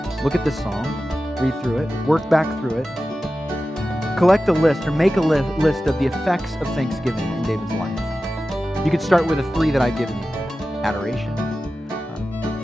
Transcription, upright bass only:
X:1
M:4/4
L:1/8
Q:"Swing" 1/4=228
K:D
V:1 name="Upright bass" clef=bass
A,,,2 A,,,2 B,,,2 C,,2 | D,,4 A,,,4 | D,,4 A,,,4 | D,,4 C,,2 B,,,2 |
A,,,4 E,,,4 | G,,,4 D,,4 | A,,,4 E,,,4 | A,,,4 B,,,2 A,,,2 |
G,,,4 C,,2 B,,,2 | A,,,4 E,,,4 | D,,4 A,,,4 | D,,4 A,,,4 |]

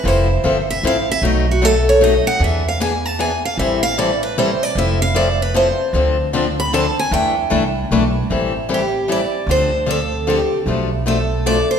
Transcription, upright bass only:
X:1
M:3/4
L:1/8
Q:"Swing" 1/4=153
K:Am
V:1 name="Upright bass" clef=bass
F,,,2 G,,,2 A,,,2 | B,,,6 | E,,6 | A,,,6 |
F,,,6 | D,,6 | E,,2 C,,2 B,,,2 | A,,,6 |
D,,6 | B,,,6 |]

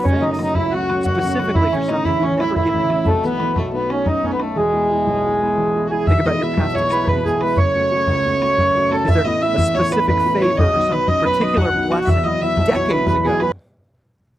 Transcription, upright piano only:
X:1
M:9/8
L:1/8
Q:3/8=120
K:E
V:1 name="Upright piano"
[F,,,F,,] [F,A,C] [F,A,C] C,, [F,A,C] [F,A,C] [F,,,F,,] [F,A,C] [F,A,C] | [A,,,A,,] [E,A,C] [E,A,C] E,, [E,A,C] [E,A,C] [A,,,A,,] [E,A,C] [E,A,C] | [B,,,B,,] [E,A,B,] [E,A,B,] [B,,,B,,] [A,B,D] [A,B,D] F,, [A,B,D] [A,B,D] | [E,,,E,,] [G,B,E] [G,B,E] B,,, [G,B,E] [G,B,E] [E,,,E,,] [G,B,E] [G,B,E] |
[E,,,E,,] [G,B,E] [G,B,E] B,,, [G,B,E] [G,B,E] [E,,,E,,] [G,B,E] [G,B,E] | [F,,,F,,] [A,CF] [A,CF] C,, [A,CF] [A,CF] [F,,,F,,] [A,CF] [A,CF] | [A,,,A,,] [A,B,E] [A,B,E] E,, [A,B,E] [A,B,E] [A,,,A,,] [A,B,E] [A,B,E] | [B,,,B,,] [F,B,D] [F,B,D] F,, [F,B,D] [F,B,D] [B,,,B,,] [F,B,D] [F,B,D] |
[E,,,E,,] [F,B,E] [F,B,E] B,,, [F,B,E] [F,B,E] [E,,,E,,] [F,B,E] [F,B,E] |]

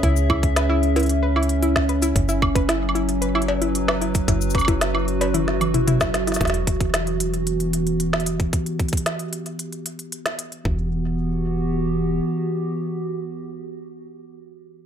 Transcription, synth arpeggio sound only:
X:1
M:4/4
L:1/16
Q:1/4=113
K:Edor
V:1 name="Synth arpeggio sound"
E z E z B E z E z B E z E z B E | z E z B E z E z B E z E z B E z | E z B E z E z B E z E, E E E z E | z16 |
z16 | z16 | z16 |]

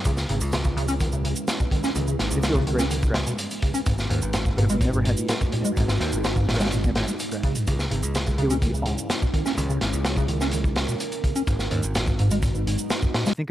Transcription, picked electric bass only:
X:1
M:4/4
L:1/16
Q:1/4=126
K:C#dor
V:1 name="Picked electric bass" clef=bass
C,,2 G,,, C,,8 z4 z | C,,2 G,,, C,,8 z4 z | G,,,2 D,, G,,,8 z4 z | G,,,2 D,, G,,,8 z4 z |
C,,2 G,,, C,,8 z4 z | C,,2 G,,, C,,8 z4 z | G,,,2 D,, G,,,8 z4 z |]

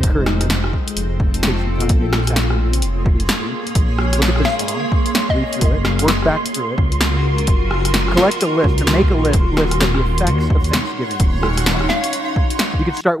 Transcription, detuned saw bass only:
X:1
M:4/4
L:1/8
Q:"Swing 16ths" 1/4=129
K:Bbm
V:1 name="Detuned saw bass" clef=bass
F,,,3 z F,,,4 | B,,,4 F,,,2 z2 | B,,,3 z4 z | G,,,3 z2 D,,3 |
G,,,3 z2 D,,2 B,,, | E,,,4 E,,2 z2 | E,,,3 z4 z |]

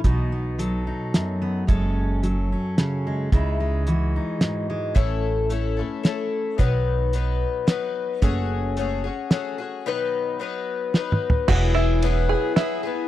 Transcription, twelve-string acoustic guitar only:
X:1
M:3/4
L:1/8
Q:1/4=110
K:E
V:1 name="Twelve-string acoustic guitar"
z6 | z6 | z6 | [A,,E,A,CEA]2 [A,CEA] [A,CEA] [A,CEA]2 |
[B,,D,F,B,DB]2 [F,B,DB]2 [F,B,DB]2 | [F,A,CFG]2 [A,CFG] [CFG] [A,CFG] [CFG] | [B,,D,F,B,DB]2 [F,B,DB]2 [F,B,DB]2 | [E,F,B,EG]2 [F,B,EG]2 [F,B,EG] [B,EG] |]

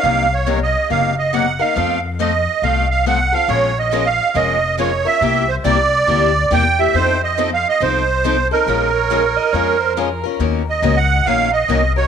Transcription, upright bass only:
X:1
M:4/4
L:1/8
Q:"Swing" 1/4=139
K:Bbm
V:1 name="Upright bass" clef=bass
C,,4 G,,,4 | F,,4 C,,4 | B,,,4 F,,,4 | C,,2 C,,2 =D,,2 =E,,2 |
F,,4 C,,4 | B,,,4 F,,4 | E,,2 D,,2 B,,,2 C,,2 |]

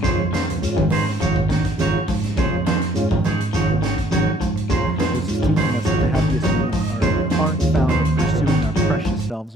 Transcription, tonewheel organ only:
X:1
M:4/4
L:1/8
Q:1/4=103
K:Bbm
V:1 name="Tonewheel organ"
z8 | z8 | z4 z a e2 | z8 |]
V:2 name="Tonewheel organ"
[E,A,DF] z [E,A,DF] z [E,A,DF] z [E,A,DF] z | [E,A,DF] z [E,A,DF] z [E,A,DF] z [E,A,DG] z | [E,A,DF] z [E,A,DF] z [E,A,DF] z [E,A,DF] z | [E,A,DF] z [E,A,DF] z [E,A,DF] z [E,A,DF] z |]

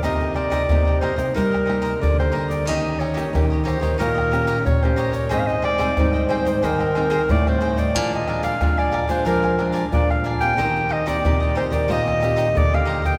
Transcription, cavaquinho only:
X:1
M:4/4
L:1/16
Q:1/4=91
K:Cm
V:1 name="Cavaquinho"
[EBce]2 [EBce] [EBce] z [Bce] [EBce] [Bce] [EBce] [Bce] [EBce] [EBce] z2 [EBce] [Bce] | [EG_de]2 [EGde] [EGde] z [Gde] [EGde] [Gde] [EGde] [Gde] [EGde] [EGde] z2 [EGde] [Gde] | [Aceg]2 [Aceg] [Aceg] z [ceg] [Aceg] [ceg] [Aceg] [ceg] [Aceg] [Aceg] z2 [Aceg] [ceg] | [DBda]2 [DBda] [DBda] z [Bda] [DBda] [Bda] [DBda] [Bda] [DBda] [DBda] z2 [DBda] [Bda] |
[EGce]2 [EGce] [EGce] z [Gce] [EGce] [Gce] [EGce] [Gce] [EGce] [EGce] z2 [EGce] [Gce] |]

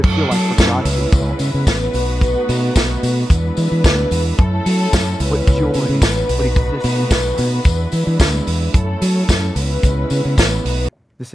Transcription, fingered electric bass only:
X:1
M:4/4
L:1/16
Q:1/4=110
K:F#m
V:1 name="Fingered electric bass" clef=bass
F,,2 F,2 F,,2 C,,2 C,,2 C, C, A,,,2 B,,,2- | B,,,2 B,,2 B,,,2 B,,2 E,,2 E, E, D,,2 E,,2 | F,,2 F,2 F,,2 C,,2 C,,2 C, C, A,,,2 B,,,2- | B,,,2 B,,2 B,,,2 B,,2 E,,2 E, E, D,,2 E,,2 |
F,,2 F,2 F,,2 C,,2 C,,2 C, C, A,,,2 B,,,2 |]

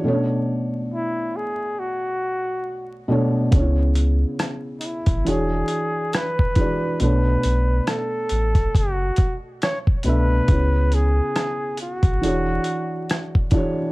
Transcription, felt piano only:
X:1
M:4/4
L:1/8
Q:"Swing 16ths" 1/4=69
K:Bdor
V:1 name="Felt piano"
[B,,A,CDc]3 z4 [B,,A,Dc] | [C,B,DEc]3 z [E,DFGc]2 z [E,DFGd] | [B,,A,Dc]3 z4 [B,,A,De] | [C,B,Ec]3 z [E,DFGc]2 z [E,DFGc] |]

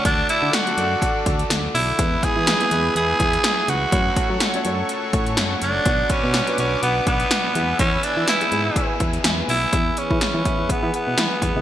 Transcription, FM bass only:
X:1
M:4/4
L:1/16
Q:"Swing 16ths" 1/4=124
K:Emix
V:1 name="FM bass" clef=bass
D,,2 z D, z2 F,,2 z2 D,,2 D,,2 B,,,2 | E,,2 z E,2 z E,,2 E,,2 E,,2 z2 C,,2 | F,,2 z F, z2 F,,2 z2 A,,2 F,,2 F,,,2 | B,,,2 z B,,2 z B,,,2 B,,,2 B,,,2 z2 E,,2 |
E,,2 z E, z2 G,,2 z2 E,,2 E,,2 B,,,2 | E,,2 z E, z E, z E,, E, E, z B,, E, z E,, C,, |]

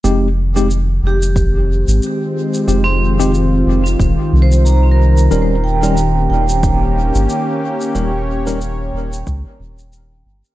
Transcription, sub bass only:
X:1
M:4/4
L:1/16
Q:"Swing 16ths" 1/4=91
K:Fm
V:1 name="Sub bass" clef=bass
F,,,6 F,,,4- F,,, A,,, z4 | F,,,6 F,,,2 E,,, z C,,6 | E,,,6 E,,,4- E,,, G,,, z4 | E,,,6 E,,,2 D,, z E,,,4 G,,, z |]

